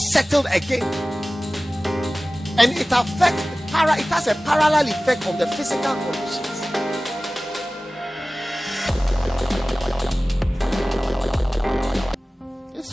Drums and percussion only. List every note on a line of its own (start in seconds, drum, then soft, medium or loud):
0.20 open hi-hat soft
0.20 shaker medium
0.32 snare soft
0.32 open hi-hat soft
0.32 shaker medium
0.50 open hi-hat soft
0.50 shaker soft
0.62 open hi-hat medium
0.81 open hi-hat soft
0.81 shaker medium
0.92 snare medium
0.92 open hi-hat soft
0.92 shaker medium
1.11 open hi-hat soft
1.11 shaker soft
1.23 open hi-hat medium
1.42 open hi-hat soft
1.42 shaker medium
1.54 snare medium
1.54 open hi-hat soft
1.54 shaker medium
1.72 open hi-hat soft
1.72 shaker soft
1.84 open hi-hat medium
2.03 open hi-hat soft
2.03 shaker medium
2.15 snare medium
2.15 open hi-hat soft
2.15 shaker medium
2.34 open hi-hat soft
2.34 shaker soft
2.45 open hi-hat medium
2.64 open hi-hat soft
2.64 shaker medium
2.76 snare medium
2.76 open hi-hat soft
2.76 shaker medium
2.95 open hi-hat soft
2.95 shaker soft
3.07 open hi-hat medium
3.26 open hi-hat soft
3.26 shaker medium
3.37 snare medium
3.37 open hi-hat soft
3.37 shaker medium
3.56 open hi-hat soft
3.56 shaker soft
3.68 open hi-hat medium
3.87 open hi-hat soft
3.87 shaker medium
3.98 snare medium
3.98 open hi-hat soft
3.98 shaker medium
4.17 open hi-hat soft
4.17 shaker soft
4.30 snare medium
4.30 open hi-hat medium
4.48 open hi-hat soft
4.48 shaker medium
4.60 snare medium
4.60 open hi-hat soft
4.60 shaker medium
4.78 open hi-hat soft
4.78 shaker soft
4.90 snare medium
4.90 open hi-hat medium
5.09 open hi-hat soft
5.09 shaker medium
5.21 snare medium
5.21 open hi-hat soft
5.21 shaker medium
5.40 open hi-hat soft
5.40 shaker soft
5.52 snare medium
5.52 open hi-hat medium
5.71 open hi-hat soft
5.71 shaker medium
5.82 snare medium
5.82 open hi-hat soft
5.82 shaker medium
6.01 open hi-hat soft
6.01 shaker soft
6.13 snare medium
6.13 open hi-hat medium
6.31 open hi-hat soft
6.31 shaker medium
6.43 snare medium
6.43 open hi-hat soft
6.43 shaker medium
6.62 snare medium
6.62 open hi-hat soft
6.62 shaker soft
6.75 snare medium
6.75 open hi-hat medium
6.93 open hi-hat soft
6.93 shaker medium
7.05 snare medium
7.05 open hi-hat soft
7.05 shaker medium
7.23 snare medium
7.23 open hi-hat soft
7.23 shaker soft
7.36 snare loud
7.36 open hi-hat medium
7.54 snare medium
7.54 open hi-hat soft
7.54 shaker medium
8.89 kick loud
8.89 closed hi-hat medium
8.89 shaker medium
9.08 closed hi-hat medium
9.08 shaker soft
9.38 shaker medium
9.50 snare loud
9.50 closed hi-hat medium
9.50 shaker medium
9.68 snare soft
9.68 closed hi-hat medium
9.68 shaker soft
9.81 open hi-hat medium
9.99 closed hi-hat soft
9.99 shaker medium
10.11 closed hi-hat medium
10.11 shaker medium
10.30 closed hi-hat medium
10.30 shaker soft
10.42 kick loud
10.60 closed hi-hat soft
10.60 shaker medium
10.72 snare loud
10.72 closed hi-hat medium
10.72 shaker medium
10.91 closed hi-hat medium
10.91 shaker soft
11.03 open hi-hat medium
11.21 shaker medium
11.33 kick loud
11.33 closed hi-hat medium
11.33 shaker medium
11.52 closed hi-hat medium
11.52 shaker soft
11.83 shaker medium
11.94 snare loud
11.94 closed hi-hat medium
11.94 shaker medium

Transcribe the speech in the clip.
settled again. And it affects, para, it has a parallel effect on the physical conditions. It's